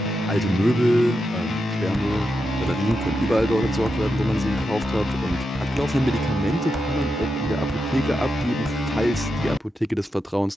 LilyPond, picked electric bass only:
\new Staff \with { instrumentName = "Picked electric bass" } { \clef bass \time 4/4 \key c \major \tempo 4 = 125 r1 | c,2 c,4 c,16 r16 c,8 | c,2 c,4 c,16 r16 c,8 | d,2 d,4 d,16 r16 d,8 |
d,2 d,4 g,,8 a,,8 | }